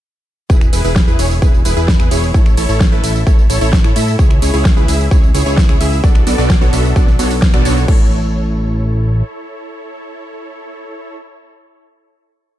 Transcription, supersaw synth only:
0.50 0.70 E4 medium
0.50 0.70 G#4 medium
0.50 0.70 B4 medium
0.73 0.83 E4 medium
0.73 0.83 G#4 medium
0.73 0.83 B4 medium
0.84 1.05 E4 medium
0.84 1.05 G#4 medium
0.84 1.05 B4 medium
1.08 1.17 E4 loud
1.08 1.17 G#4 medium
1.08 1.17 B4 loud
1.19 1.39 E4 medium
1.19 1.39 G#4 medium
1.19 1.39 C#5 medium
1.42 1.55 E4 loud
1.42 1.55 G#4 medium
1.42 1.55 B4 loud
1.65 1.74 E4 medium
1.65 1.74 G#4 medium
1.65 1.74 B4 loud
1.77 1.89 E4 loud
1.77 1.89 G#4 medium
1.77 1.89 B4 loud
2.00 2.10 E4 medium
2.00 2.10 G#4 medium
2.00 2.10 B4 medium
2.11 2.31 E4 medium
2.11 2.31 G#4 medium
2.11 2.31 C#5 loud
2.34 2.55 E4 medium
2.34 2.55 A4 medium
2.34 2.55 C#5 medium
2.58 2.67 E4 medium
2.58 2.67 A4 medium
2.58 2.67 C#5 medium
2.69 2.89 E4 medium
2.69 2.89 A4 medium
2.69 2.89 C#5 medium
2.92 3.02 E4 loud
2.92 3.02 A4 medium
2.92 3.02 B4 loud
3.04 3.24 E4 medium
3.04 3.24 A4 medium
3.04 3.24 E5 medium
3.27 3.39 E4 loud
3.27 3.39 A4 medium
3.27 3.39 C#5 loud
3.50 3.59 E4 medium
3.50 3.59 A4 medium
3.50 3.59 C#5 loud
3.61 3.74 E4 medium
3.61 3.74 A4 medium
3.61 3.74 C#5 loud
3.84 3.94 E4 medium
3.84 3.94 A4 medium
3.84 3.94 C#5 medium
3.96 4.16 E4 medium
3.96 4.16 A4 medium
3.96 4.16 E5 loud
4.19 4.39 E4 medium
4.19 4.39 G#4 medium
4.19 4.39 C#5 medium
4.42 4.52 E4 medium
4.42 4.52 G#4 medium
4.42 4.52 C#5 medium
4.54 4.74 E4 medium
4.54 4.74 G#4 medium
4.54 4.74 C#5 medium
4.77 4.87 E4 loud
4.77 4.87 G#4 medium
4.77 4.87 B4 loud
4.88 5.09 E4 medium
4.88 5.09 G#4 medium
4.88 5.09 E5 medium
5.11 5.24 E4 loud
5.11 5.24 G#4 medium
5.11 5.24 C#5 loud
5.34 5.43 E4 medium
5.34 5.43 G#4 medium
5.34 5.43 C#5 loud
5.46 5.58 E4 medium
5.46 5.58 G#4 medium
5.46 5.58 C#5 loud
5.69 5.79 E4 medium
5.69 5.79 G#4 medium
5.69 5.79 C#5 medium
5.81 6.00 E4 medium
5.81 6.00 G#4 medium
5.81 6.00 E5 loud
6.04 6.24 B3 medium
6.04 6.24 D4 medium
6.04 6.24 F#4 medium
6.04 6.24 A4 medium
6.04 6.24 D5 medium
6.27 6.37 B3 medium
6.27 6.37 D4 medium
6.27 6.37 F#4 medium
6.27 6.37 A4 medium
6.27 6.37 D5 medium
6.38 6.59 B3 medium
6.38 6.59 D4 medium
6.38 6.59 F#4 medium
6.38 6.59 A4 medium
6.38 6.59 D5 medium
6.61 6.71 B3 loud
6.61 6.71 D4 medium
6.61 6.71 F#4 medium
6.61 6.71 A4 medium
6.61 6.71 C#5 loud
6.73 6.93 B3 medium
6.73 6.93 D4 medium
6.73 6.93 F#4 medium
6.73 6.93 A4 medium
6.73 6.93 E5 medium
6.96 7.08 B3 loud
6.96 7.08 D4 medium
6.96 7.08 F#4 medium
6.96 7.08 A4 medium
6.96 7.08 D5 loud
7.19 7.32 B3 medium
7.19 7.32 D4 medium
7.19 7.32 F#4 medium
7.19 7.32 A4 medium
7.19 7.32 C#5 medium
7.54 7.64 B3 loud
7.54 7.64 D4 medium
7.54 7.64 F#4 medium
7.54 7.64 A4 medium
7.54 7.64 D5 loud
7.65 7.86 B3 medium
7.65 7.86 D4 medium
7.65 7.86 F#4 medium
7.65 7.86 A4 medium
7.65 7.86 C#5 loud
7.88 11.17 E4 medium
7.88 11.17 A4 medium
7.88 11.16 C#5 loud

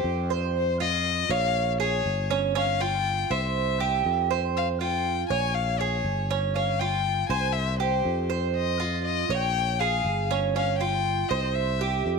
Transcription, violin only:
0.00 0.27 C5 medium
0.58 0.80 C5 medium
0.81 1.32 D#5 loud
1.31 1.72 F5 loud
1.81 2.27 C#5 loud
2.58 2.83 F5 loud
2.81 3.33 G5 loud
3.31 4.31 E5 medium
4.57 4.68 F5 loud
4.81 5.27 G5 loud
5.29 5.56 G#5 loud
5.54 5.81 F5 loud
5.79 6.30 C#5 medium
6.55 6.81 F5 medium
6.80 7.29 G5 loud
7.29 7.54 G#5 loud
7.53 7.79 E5 loud
7.79 8.26 C5 medium
8.56 9.02 D#5 medium
9.05 9.36 D#5 medium
9.37 9.81 G5 loud
9.80 10.30 F5 loud
10.56 10.78 F5 loud
10.79 11.30 G5 loud
11.29 11.56 D#5 medium
11.55 12.05 E5 medium

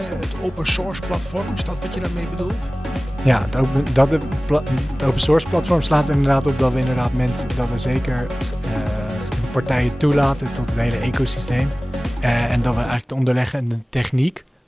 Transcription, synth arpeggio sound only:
0.00 0.04 F#3 medium
0.12 0.16 F#3 loud
0.23 0.27 E3 medium
0.34 0.45 C#4 medium
0.46 0.53 F#3 medium
0.57 0.61 F#3 medium
0.68 0.73 F#3 loud
0.80 0.84 E3 medium
0.91 1.02 C#4 medium
1.03 1.09 F#3 medium
1.14 1.18 F#3 medium
1.25 1.29 F#3 loud
1.36 1.41 E3 medium
1.48 1.58 C#4 medium
1.59 1.66 F#3 medium
1.71 1.75 F#3 medium
1.82 1.86 F#3 loud
1.94 1.98 E3 medium
2.05 2.15 C#4 medium
2.16 2.23 F#3 medium
2.27 2.32 F#3 medium
2.39 2.43 F#3 loud
2.50 2.54 E3 medium
2.62 2.72 C#4 medium
2.73 2.80 F#3 medium
2.85 2.89 F#3 medium
2.95 3.00 F#3 loud
3.07 3.11 E3 medium
3.18 3.29 C#4 medium
3.30 3.37 F#3 medium
3.41 3.45 F#3 medium
3.53 3.57 F#3 loud
3.64 3.68 E3 medium
3.76 3.86 C#4 medium
3.87 3.94 F#3 medium
3.98 4.02 F#3 medium
4.09 4.14 F#3 loud
4.21 4.25 E3 medium
4.32 4.43 C#4 medium
4.44 4.50 F#3 medium
4.55 4.59 F#3 medium
4.67 4.71 F#3 loud
4.78 4.82 E3 medium
4.89 4.99 C#4 medium
5.00 5.07 F#3 medium
5.12 5.16 F#3 medium
5.23 5.27 F#3 loud
5.35 5.39 E3 medium
5.46 5.56 C#4 medium
5.57 5.64 F#3 medium
5.68 5.73 F#3 medium
5.80 5.84 F#3 loud
5.91 5.95 E3 medium
6.03 6.13 C#4 medium
6.14 6.18 F#3 medium
6.25 6.29 F#3 loud
6.36 6.41 E3 medium
6.48 6.58 C#4 medium
6.59 6.66 F#3 medium
6.71 6.75 F#3 medium
6.82 6.86 F#3 loud
6.93 6.98 E3 medium
7.05 7.15 C#4 medium
7.16 7.23 F#3 medium
7.27 7.32 F#3 medium
7.39 7.43 F#3 loud
7.50 7.54 E3 medium
7.62 7.72 C#4 medium
7.73 7.80 F#3 medium
7.84 7.89 F#3 medium
7.95 8.00 F#3 loud
8.07 8.11 E3 medium
8.18 8.29 C#4 medium
8.30 8.37 F#3 medium
8.41 8.45 F#3 medium
8.53 8.57 F#3 loud
8.64 8.68 E3 medium
8.75 8.85 C#4 medium
8.86 8.94 F#3 medium
8.98 9.02 F#3 medium
9.09 9.13 F#3 loud
9.21 9.25 E3 medium
9.32 9.43 C#4 medium
9.44 9.50 F#3 medium
9.55 9.59 F#3 medium
9.66 9.70 F#3 loud
9.77 9.82 E3 medium
9.89 9.99 C#4 medium
10.00 10.07 F#3 medium
10.12 10.16 F#3 medium
10.23 10.27 F#3 loud
10.34 10.39 E3 medium
10.46 10.56 C#4 medium
10.57 10.64 F#3 medium
10.68 10.73 F#3 medium
10.80 10.84 F#3 loud
10.91 10.95 E3 medium
11.03 11.13 C#4 medium
11.14 11.21 F#3 medium
11.26 11.30 F#3 medium
11.36 11.41 F#3 loud
11.48 11.52 E3 medium
11.59 11.70 C#4 medium
11.71 11.78 F#3 medium
11.82 11.86 F#3 medium
11.94 11.98 F#3 loud
12.05 12.09 E3 medium
12.17 12.27 C#4 medium
12.27 12.35 F#3 medium
12.39 12.43 F#3 medium
12.50 12.54 F#3 loud
12.62 12.66 E3 medium
12.73 12.80 F#3 medium
12.85 12.91 E3 loud

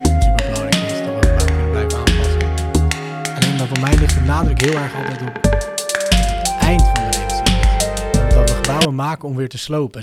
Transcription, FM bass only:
0.05 0.18 D#2 loud
1.23 2.01 D#2 medium
2.07 2.69 D#2 medium
2.75 2.88 D#2 loud
3.92 4.37 D#2 medium
4.43 4.56 A#1 medium
5.44 5.57 G1 medium
6.62 7.41 G1 medium
7.46 8.08 G1 medium
8.14 8.27 G1 loud

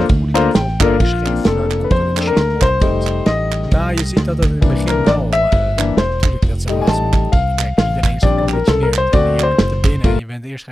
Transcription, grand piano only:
0.34 0.48 A#3 medium
0.34 0.48 D4 medium
0.34 0.48 F4 medium
0.34 0.49 A4 medium
0.34 0.49 C5 loud
0.34 0.53 A#5 medium
0.55 0.79 G5 medium
0.80 0.94 A#3 medium
0.80 0.94 D4 medium
0.80 0.94 F4 medium
0.80 0.94 A4 medium
0.80 0.94 A#4 loud
0.80 0.99 F5 medium
1.01 1.43 F4 medium
1.25 2.77 A#3 medium
1.25 2.15 C4 soft
1.25 2.16 D4 medium
1.46 1.86 A4 medium
1.84 1.91 B4 medium
1.92 2.21 C5 loud
2.16 2.34 A3 soft
2.16 2.34 C4 soft
2.16 2.35 D4 medium
2.20 2.26 A4 medium
2.27 2.63 A#4 loud
2.62 3.29 C5 loud
2.81 4.58 G3 medium
2.81 4.58 A3 medium
2.81 4.58 D#4 medium
3.26 4.38 D#5 loud
4.61 5.29 E3 medium
4.61 5.29 A#3 soft
4.61 5.30 D4 medium
4.89 5.08 A#4 loud
5.07 5.13 D5 loud
5.33 6.00 E5 loud
5.77 5.95 E3 medium
5.77 5.96 A#3 soft
5.77 5.96 D4 medium
5.98 6.40 C5 medium
6.68 7.30 G3 medium
6.68 7.30 A3 medium
6.68 7.30 D#4 medium
6.82 6.88 G#5 medium
6.88 7.30 A5 medium
7.32 7.76 F5 medium
7.78 8.25 F5 medium
8.22 8.55 G3 medium
8.22 8.55 C4 medium
8.22 8.55 D4 medium
8.22 8.37 D5 medium
8.38 8.43 D5 medium
8.53 8.69 A#4 medium
8.67 8.84 A4 medium
8.83 8.88 A#4 medium
8.98 9.14 C5 medium
9.12 9.45 A3 medium
9.12 9.45 C4 medium
9.12 9.45 F#4 medium
9.12 9.38 D5 loud
9.39 9.44 D5 medium
9.43 10.08 C5 medium
10.04 10.19 A3 medium
10.04 10.19 A#3 medium
10.04 10.19 F4 medium

